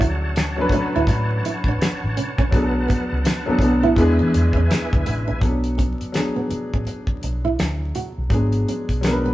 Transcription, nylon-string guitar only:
0.00 E4
0.37 muted nylon-string guitar stroke
0.74 D4
0.96 E4
1.10 muted nylon-string guitar stroke
1.46 E4
1.68 D4
1.82 muted nylon-string guitar stroke
2.17 C#4
2.39 C#4
2.88 B3
3.25 D4
3.62 muted nylon-string guitar stroke
3.83 E4
4.19 D4
4.34 muted nylon-string guitar stroke
4.57 C#4
4.70 muted nylon-string guitar stroke
5.07 B3
5.28 D4
5.78 C#4
6.36 B3
6.50 muted nylon-string guitar stroke
6.74 C#4
6.87 muted nylon-string guitar stroke
7.24 D4
7.45 E4
7.95 F#4
8.68 C#4
9.26 B3

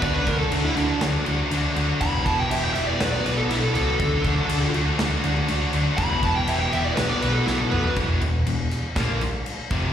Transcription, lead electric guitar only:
0.02 D5
0.14 B4
0.27 A#4
0.38 A4
0.52 D4
0.64 E4
0.76 D4
2.01 B5
2.26 A5
2.39 G5
2.51 E5
2.63 G5
2.74 E5
2.87 D5
3.00 B4
3.12 D5
3.25 B4
3.37 A4
3.49 E4
3.61 A4
3.74 A4
5.98 B5
6.24 A5
6.36 G5
6.48 E5
6.60 G5
6.72 E5
6.85 D5
6.96 B4
7.09 D5
7.21 B4
7.33 A4
7.46 E4
7.58 A4
7.71 B4

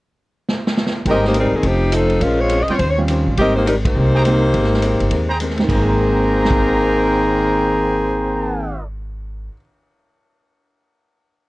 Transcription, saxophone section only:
1.10 C4 G4 A#4 D#5
1.26 A#3 D#4 G4 C5
1.39 G3 C4 D#4 A#4
1.55 D#3 A#3 C4 G#4
1.66 F3 C4 D#4 G4
1.93 F3 C4 D#4 A4
2.22 G#3 C#4 F4 A#4
2.40 G#3 C4 F4 C#5
2.62 D#5
2.73 C#5
2.79 C5
2.90 C#5
3.39 C4 G4 A#4 D#5
3.56 A#3 D#4 G4 C5
3.66 G3 C4 D#4 A#4
3.85 A#3 D#4 G4 C5
5.70 D#3 A#3 C4 G#4

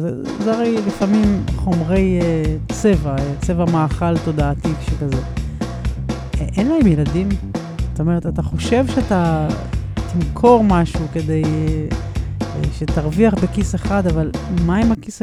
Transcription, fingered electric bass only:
1.24 G1
1.48 B1
1.71 A1
2.08 B1
2.45 A1
2.69 B1
2.93 A#1
3.05 B1
3.18 C2
3.42 E2
3.66 C3
3.91 G1
4.40 B1
4.64 C2
4.88 A#1
5.12 B1
5.37 D2
5.61 B1
5.97 C2
6.34 B1
6.58 D2
6.81 D2
6.94 D#2
7.06 E2
7.42 G2
7.55 E3
7.79 B1
8.28 D2
8.52 E2
8.76 F#1
9.00 G1
9.24 D2
9.49 B1
9.73 G1
9.97 G1
10.22 D2
10.46 A#1
10.70 B1
10.95 C2
11.19 G1
11.43 G1
11.67 A1
11.91 G1
12.16 G1
12.64 A#1
12.88 B1
13.13 D2
13.37 B1
13.61 G1
13.85 G1
14.10 D2
14.34 D2
14.57 D#2
14.82 E2

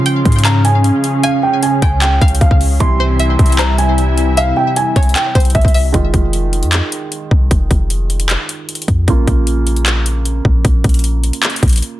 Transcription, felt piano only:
Already playing: C#3 F3 G#3 F4
2.80 C3 E3 G3 E4
5.92 D#3 G#3 F4
9.08 C#3 A#3 F4

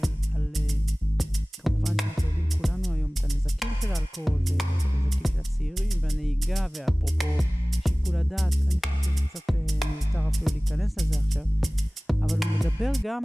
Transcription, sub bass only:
0.03 G#1
0.55 G#1
1.01 G#1
1.66 G#2
2.18 D#2
2.64 F1
3.15 F1
3.62 F1
4.27 F2
4.78 C2
5.25 D#1
5.76 D#1
6.22 D#1
6.88 D#2
7.39 A#1
7.86 C#2
8.37 C#2
8.84 C#2
9.49 G#1
10.00 G#1
10.46 G#1
10.98 G#1
11.44 G#1
12.09 G#2
12.61 G#1

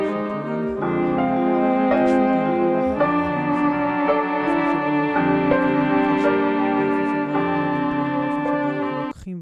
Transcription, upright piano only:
Already playing: F2 G4 C5 D5
0.82 F2
1.18 F5
1.91 G#4 C5 D#5
3.00 F2 D5
4.08 A4 D5
5.16 F2
5.51 C5
6.24 A#4 D5
7.34 F2 G4
8.45 C5 D5

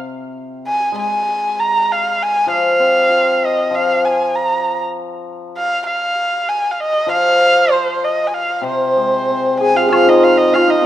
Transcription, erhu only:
0.67 G#5
0.99 G#5
1.60 A#5
1.92 F5
2.23 G#5
2.51 F5
3.45 D#5
3.75 F5
4.05 G#5
4.35 A#5
5.57 F5
5.87 F5
6.49 G#5
6.71 F5
6.80 D#5
7.12 F5
7.72 C5
8.04 D#5
8.27 G#5
8.34 F5
8.67 C5
9.60 G#5
9.76 F5
9.92 F5
10.09 D#5
10.24 F5
10.37 D#5
10.54 F5
10.70 D#5

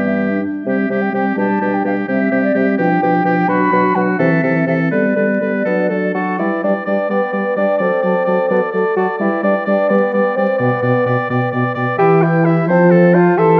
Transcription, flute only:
Already playing: E5
0.64 E5
1.02 G5
1.14 G5
1.37 A5
1.74 G5
1.87 F5
2.10 E5
2.44 D5
2.57 E5
2.79 G5
3.48 B5
3.95 F#5
4.19 E5
4.68 E5
4.91 D5
6.39 G5
6.63 G5
6.87 G5
7.10 G5
7.34 G5
7.57 G5
7.79 A5
8.04 A5
8.27 A5
8.50 A5
8.74 A5
8.96 A5
9.20 G5
9.44 G5
9.69 G5
9.91 G5
10.15 G5
10.37 G5
10.59 G5
10.83 G5
11.06 G5
11.30 G5
11.54 G5
11.75 G5
11.98 B5
12.21 G5
12.44 B5
12.68 A5
12.91 F5
13.14 A5
13.37 C6

